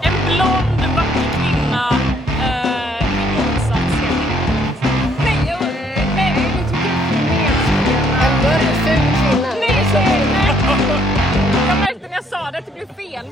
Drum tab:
CC |----------------|----------------|----------------|----------------|
RD |----------------|----------------|----------------|----------------|
HH |o---o---o---o---|o---o---o---o---|o---o---o---o---|o---o---o---o---|
SD |----o-------o---|----o-------o---|----o------oo---|-o--o------oo---|
FT |----------------|----------------|----------------|----------------|
BD |o-----o-o-o-----|o-----o-o-o-----|o-----o-o-o-----|o-----o-o-o-----|

CC |----------------|x---------------|----------------|----------------|
RD |----------------|--x-x-x-x-x-x-x-|x-x-x-x-x-x-x-x-|x-x-x-x-x-x-x-x-|
HH |o---o-----------|----------------|----------------|----------------|
SD |----o-------o---|--o-o-------o---|--o-o-------o---|----o-------o---|
FT |--------------o-|----------------|----------------|----------------|
BD |o-----o---------|o-o-----o-o-----|o-o-----o-------|o-o-----o-o-----|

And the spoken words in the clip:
En blond, vacker kvinna. Eh, min motsats helt enkelt. Nej, jag, Eh, nej. nej, nu tycker jag att du nedspelar. En mörk, ful kvinna. Nej, nej, nej. Jag märkte när jag sa det att det blev fel.